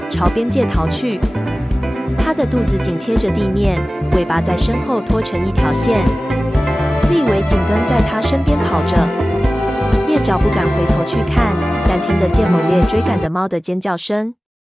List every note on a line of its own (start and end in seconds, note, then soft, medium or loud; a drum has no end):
0.00 1.69 D3 medium
0.00 3.61 G3 medium
0.00 3.61 B3 medium
0.00 0.13 D4 medium
0.00 1.68 E4 medium
0.00 0.13 G4 medium
0.00 0.12 B4 medium
0.00 closed hi-hat medium
0.13 0.23 E2 loud
0.13 muted clean electric guitar stroke soft
0.13 closed hi-hat soft
0.25 0.40 D4 medium
0.25 0.38 G4 medium
0.25 0.37 B4 medium
0.25 kick loud
0.25 snare loud
0.25 clap medium
0.39 muted clean electric guitar stroke soft
0.39 closed hi-hat soft
0.49 0.68 G2 medium
0.49 muted clean electric guitar stroke soft
0.49 closed hi-hat medium
0.62 0.73 D4 soft
0.62 0.73 G4 medium
0.62 0.73 B4 medium
0.62 closed hi-hat soft
0.74 0.92 E2 loud
0.74 muted clean electric guitar stroke soft
0.74 kick loud
0.74 closed hi-hat medium
0.87 0.97 D4 medium
0.87 0.98 G4 medium
0.87 0.98 B4 medium
0.87 closed hi-hat soft
0.98 muted clean electric guitar stroke soft
0.98 closed hi-hat medium
1.11 muted clean electric guitar stroke soft
1.11 closed hi-hat soft
1.22 muted clean electric guitar stroke soft
1.22 kick loud
1.22 snare loud
1.22 clap medium
1.35 1.44 A2 medium
1.35 1.45 D4 medium
1.35 1.46 G4 medium
1.35 1.46 B4 medium
1.35 closed hi-hat medium
1.46 1.57 A1 medium
1.46 1.61 D4 medium
1.46 1.59 G4 medium
1.46 1.57 B4 medium
1.46 open hi-hat medium
1.59 1.68 B1 medium
1.59 muted clean electric guitar stroke soft
1.59 closed hi-hat soft
1.70 1.89 C2 loud
1.70 3.63 C3 medium
1.70 3.63 E4 medium
1.70 muted clean electric guitar stroke soft
1.70 kick medium
1.70 closed hi-hat medium
1.83 1.93 C4 medium
1.83 1.94 E4 medium
1.83 1.95 B4 medium
1.83 closed hi-hat soft
1.94 2.07 C4 medium
1.94 2.07 E4 medium
1.94 2.06 B4 medium
1.94 closed hi-hat medium
2.08 2.16 C2 loud
2.08 muted clean electric guitar stroke soft
2.08 closed hi-hat soft
2.18 2.34 C4 medium
2.18 2.31 E4 loud
2.18 2.30 B4 medium
2.18 kick loud
2.18 snare medium
2.18 clap medium
2.31 muted clean electric guitar stroke soft
2.31 closed hi-hat soft
2.43 2.69 D2 medium
2.43 muted clean electric guitar stroke soft
2.43 closed hi-hat medium
2.56 2.67 C4 soft
2.56 2.67 E4 medium
2.56 2.67 B4 medium
2.56 closed hi-hat soft
2.68 2.86 C2 medium
2.68 muted clean electric guitar stroke soft
2.68 kick loud
2.68 closed hi-hat medium
2.80 2.90 C4 medium
2.80 2.91 E4 medium
2.80 2.91 B4 medium
2.80 closed hi-hat soft
2.91 muted clean electric guitar stroke soft
2.91 closed hi-hat medium
3.04 muted clean electric guitar stroke soft
3.04 closed hi-hat soft
3.16 muted clean electric guitar stroke soft
3.16 kick medium
3.16 snare loud
3.16 clap medium
3.28 3.37 E2 medium
3.28 3.39 C4 medium
3.28 3.39 E4 medium
3.28 3.39 B4 medium
3.28 closed hi-hat medium
3.40 3.50 B1 medium
3.40 3.55 C4 medium
3.40 3.52 E4 medium
3.40 3.51 B4 medium
3.40 open hi-hat medium
3.52 3.62 C2 medium
3.52 muted clean electric guitar stroke soft
3.52 closed hi-hat soft
3.64 3.83 D2 loud
3.64 5.56 C3 medium
3.64 5.56 A3 medium
3.64 5.56 D4 medium
3.64 5.56 F4 medium
3.64 muted clean electric guitar stroke soft
3.64 kick loud
3.64 closed hi-hat medium
3.77 3.87 F4 medium
3.77 3.87 A4 medium
3.77 3.88 C5 medium
3.77 closed hi-hat soft
3.88 4.00 F4 medium
3.88 4.01 A4 medium
3.88 4.00 C5 medium
3.88 closed hi-hat medium
4.01 4.10 D2 loud
4.01 muted clean electric guitar stroke soft
4.01 closed hi-hat soft
4.12 4.27 F4 medium
4.12 4.25 A4 medium
4.12 4.24 C5 medium
4.12 kick loud
4.12 snare loud
4.12 clap medium
4.25 muted clean electric guitar stroke medium
4.25 closed hi-hat soft
4.36 4.55 E2 medium
4.36 muted clean electric guitar stroke soft
4.36 open hi-hat medium
4.49 4.60 F4 medium
4.49 4.61 A4 medium
4.49 4.60 C5 medium
4.49 closed hi-hat soft
4.61 4.79 D2 medium
4.61 muted clean electric guitar stroke soft
4.61 kick loud
4.61 closed hi-hat medium
4.73 4.84 F4 medium
4.73 4.85 A4 medium
4.73 4.85 C5 medium
4.73 closed hi-hat soft
4.86 muted clean electric guitar stroke soft
4.86 closed hi-hat medium
4.98 muted clean electric guitar stroke medium
4.98 closed hi-hat soft
5.09 5.19 A1 loud
5.09 muted clean electric guitar stroke soft
5.09 kick loud
5.09 snare loud
5.09 clap medium
5.22 5.32 F4 medium
5.22 5.33 A4 medium
5.22 5.33 C5 medium
5.22 closed hi-hat medium
5.33 5.46 F1 medium
5.33 5.48 F4 medium
5.33 5.46 A4 medium
5.33 5.45 C5 medium
5.33 open hi-hat medium
5.46 5.55 G1 medium
5.46 muted clean electric guitar stroke soft
5.46 closed hi-hat soft
5.57 5.86 A1 loud
5.57 6.54 C3 medium
5.57 6.29 G3 medium
5.57 6.54 A3 medium
5.57 5.72 C4 medium
5.57 6.54 C4 medium
5.57 6.53 C4 medium
5.57 6.29 E4 medium
5.57 6.54 G4 medium
5.57 5.73 G4 medium
5.57 6.29 B4 medium
5.57 5.73 B4 loud
5.57 6.53 C5 loud
5.57 6.29 B5 medium
5.57 kick loud
5.57 crash loud
5.70 closed hi-hat soft
5.82 5.94 C4 medium
5.82 5.94 G4 medium
5.82 5.93 B4 medium
5.82 closed hi-hat medium
5.94 6.12 G1 loud
5.94 6.06 C4 medium
5.94 6.06 G4 medium
5.94 6.05 B4 medium
5.94 closed hi-hat soft
6.06 kick loud
6.06 snare loud
6.06 clap medium
6.19 muted clean electric guitar stroke soft
6.19 closed hi-hat medium
6.30 6.48 A1 loud
6.30 6.45 C4 loud
6.30 6.43 G4 loud
6.30 6.42 B4 loud
6.30 closed hi-hat medium
6.43 muted clean electric guitar stroke soft
6.43 closed hi-hat soft
6.54 6.73 D2 loud
6.54 7.51 C3 medium
6.54 7.26 F3 medium
6.54 7.51 G3 medium
6.54 7.26 A3 medium
6.54 7.50 D4 medium
6.54 7.26 E4 medium
6.54 7.26 A4 loud
6.54 7.49 D5 medium
6.54 8.46 E5 loud
6.54 muted clean electric guitar stroke soft
6.54 kick loud
6.54 closed hi-hat loud
6.67 6.77 F4 medium
6.67 6.78 G4 medium
6.67 6.78 C5 medium
6.67 closed hi-hat soft
6.78 6.97 D2 medium
6.78 6.90 F4 medium
6.78 6.91 G4 medium
6.78 6.90 C5 medium
6.78 closed hi-hat medium
6.91 muted clean electric guitar stroke soft
6.91 closed hi-hat soft
7.03 7.13 D3 loud
7.03 kick loud
7.03 snare loud
7.03 clap loud
7.16 muted clean electric guitar stroke soft
7.16 closed hi-hat medium
7.26 7.37 D2 medium
7.26 7.42 F4 medium
7.26 7.40 G4 loud
7.26 7.39 C5 loud
7.26 snare soft
7.26 open hi-hat medium
7.40 7.49 D2 medium
7.40 muted clean electric guitar stroke medium
7.40 closed hi-hat soft
7.51 7.79 E2 loud
7.51 8.47 D3 medium
7.51 8.22 G#3 medium
7.51 8.47 G#3 medium
7.51 8.22 B3 medium
7.51 8.46 E4 medium
7.51 7.66 F4 medium
7.51 8.22 F4 medium
7.51 7.66 G#4 medium
7.51 8.22 B4 medium
7.51 7.67 D5 medium
7.51 8.46 E5 loud
7.51 kick loud
7.51 closed hi-hat medium
7.64 closed hi-hat soft
7.75 7.87 F4 medium
7.75 7.87 G#4 medium
7.75 7.87 D5 medium
7.75 closed hi-hat medium
7.88 8.06 D2 loud
7.88 7.99 F4 medium
7.88 7.99 G#4 medium
7.88 7.98 D5 medium
7.88 closed hi-hat soft
7.99 kick loud
7.99 snare loud
7.99 clap medium
8.12 muted clean electric guitar stroke medium
8.12 closed hi-hat medium
8.24 8.42 E2 loud
8.24 8.38 F4 loud
8.24 8.37 G#4 loud
8.24 8.36 D5 loud
8.24 closed hi-hat medium
8.37 muted clean electric guitar stroke soft
8.37 closed hi-hat soft
8.48 8.66 F2 loud
8.48 9.19 F3 medium
8.48 9.44 F3 medium
8.48 9.19 A3 medium
8.48 9.43 A3 medium
8.48 9.19 C4 medium
8.48 9.43 F4 medium
8.48 11.35 G4 loud
8.48 9.19 A4 medium
8.48 10.39 B4 medium
8.48 9.43 F5 medium
8.48 muted clean electric guitar stroke soft
8.48 kick loud
8.48 closed hi-hat loud
8.60 8.70 E4 medium
8.60 8.71 A4 medium
8.60 8.72 B4 medium
8.60 closed hi-hat medium
8.71 8.90 F2 medium
8.71 8.83 E4 medium
8.71 8.84 A4 medium
8.71 8.83 B4 medium
8.71 closed hi-hat medium
8.84 muted clean electric guitar stroke medium
8.84 closed hi-hat soft
8.96 9.06 F3 loud
8.96 kick loud
8.96 snare loud
8.96 clap medium
9.08 muted clean electric guitar stroke soft
9.08 closed hi-hat medium
9.19 9.30 F2 medium
9.19 9.35 E4 medium
9.19 9.32 A4 medium
9.19 9.31 B4 medium
9.19 open hi-hat medium
9.32 9.44 G1 loud
9.32 muted clean electric guitar stroke medium
9.32 closed hi-hat soft
9.43 9.72 A1 loud
9.43 11.35 C3 medium
9.43 10.15 G3 medium
9.43 10.40 A3 medium
9.43 10.15 B3 medium
9.43 9.59 C4 medium
9.43 10.15 E4 medium
9.43 10.39 G4 medium
9.43 9.59 G4 medium
9.43 10.15 B4 medium
9.43 9.59 B4 loud
9.43 10.38 G5 loud
9.43 kick loud
9.43 closed hi-hat medium
9.57 closed hi-hat medium
9.68 9.80 C4 medium
9.68 9.80 G4 medium
9.68 9.79 B4 medium
9.68 closed hi-hat medium
9.80 9.99 G1 loud
9.80 9.92 C4 medium
9.80 9.92 G4 medium
9.80 9.91 B4 medium
9.80 closed hi-hat soft
9.93 kick loud
9.93 snare loud
9.93 clap medium
10.04 muted clean electric guitar stroke medium
10.04 closed hi-hat soft
10.16 10.35 A1 medium
10.16 10.31 C4 medium
10.16 10.29 G4 loud
10.16 10.27 B4 loud
10.16 closed hi-hat medium
10.29 muted clean electric guitar stroke soft
10.29 closed hi-hat soft
10.40 10.59 D2 loud
10.40 11.36 F3 medium
10.40 11.11 A3 medium
10.40 11.11 C4 medium
10.40 11.36 E4 medium
10.40 11.35 E4 medium
10.40 11.12 G4 medium
10.40 11.11 C5 loud
10.40 11.35 E5 medium
10.40 muted clean electric guitar stroke soft
10.40 kick loud
10.40 closed hi-hat loud
10.53 10.63 F4 medium
10.53 10.64 G4 medium
10.53 10.64 C5 loud
10.53 closed hi-hat soft
10.64 10.83 D2 medium
10.64 10.76 F4 medium
10.64 10.77 G4 medium
10.64 10.76 C5 medium
10.64 closed hi-hat medium
10.77 muted clean electric guitar stroke soft
10.77 closed hi-hat soft
10.89 10.99 D3 loud
10.89 kick loud
10.89 snare loud
10.89 clap medium
11.01 muted clean electric guitar stroke soft
11.01 closed hi-hat medium
11.13 11.23 D2 medium
11.13 11.28 F4 medium
11.13 11.25 G4 medium
11.13 11.24 C5 medium
11.13 open hi-hat medium
11.25 11.37 D2 medium
11.25 muted clean electric guitar stroke medium
11.25 closed hi-hat soft
11.36 11.75 E2 loud
11.36 13.26 E3 medium
11.36 12.34 G#3 medium
11.36 12.08 B3 medium
11.36 12.08 D4 medium
11.36 12.34 D4 medium
11.36 11.51 F4 medium
11.36 12.32 F4 medium
11.36 12.33 F4 medium
11.36 11.52 G#4 loud
11.36 12.09 G#4 medium
11.36 11.52 D5 medium
11.36 12.08 D5 medium
11.36 12.32 F5 loud
11.36 kick loud
11.36 closed hi-hat medium
11.50 closed hi-hat soft
11.61 11.73 F4 medium
11.61 11.73 G#4 medium
11.61 11.72 D5 medium
11.61 closed hi-hat medium
11.73 11.93 D2 loud
11.73 11.85 F4 medium
11.73 11.84 G#4 medium
11.73 11.84 D5 medium
11.73 closed hi-hat soft
11.86 kick loud
11.86 snare loud
11.86 clap medium
11.98 muted clean electric guitar stroke soft
11.98 closed hi-hat soft
12.09 12.29 E2 loud
12.09 12.24 F4 loud
12.09 12.22 G#4 loud
12.09 12.21 D5 loud
12.09 open hi-hat medium
12.22 muted clean electric guitar stroke medium
12.22 closed hi-hat soft
12.33 12.43 F2 loud
12.33 13.26 A3 medium
12.33 13.05 C4 medium
12.33 13.05 E4 medium
12.33 13.26 G4 loud
12.33 13.26 G4 medium
12.33 13.26 B4 medium
12.33 13.05 B4 medium
12.33 13.05 E5 medium
12.33 13.26 G5 medium
12.33 muted clean electric guitar stroke soft
12.33 kick loud
12.33 closed hi-hat medium
12.45 12.56 F3 loud
12.45 12.56 E4 medium
12.45 12.57 A4 medium
12.45 12.57 B4 medium
12.45 closed hi-hat soft
12.57 12.69 E4 medium
12.57 12.69 A4 medium
12.57 12.68 B4 medium
12.57 closed hi-hat medium
12.70 12.79 F3 medium
12.70 muted clean electric guitar stroke medium
12.70 closed hi-hat soft
12.82 kick loud
12.82 snare loud
12.82 clap medium
12.94 13.04 F2 loud
12.94 muted clean electric guitar stroke soft
12.94 closed hi-hat medium
13.06 13.16 G2 loud
13.06 13.21 E4 medium
13.06 13.19 A4 medium
13.06 13.18 B4 medium
13.06 open hi-hat medium
13.19 13.26 G1 medium
13.19 muted clean electric guitar stroke medium
13.19 closed hi-hat soft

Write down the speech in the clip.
朝边界逃去，他的肚子紧贴着地面，尾巴在身后拖成一条线。立伟紧跟在他身边跑着，叶爪不敢回头去看，但听得见猛烈追赶的猫的尖叫声。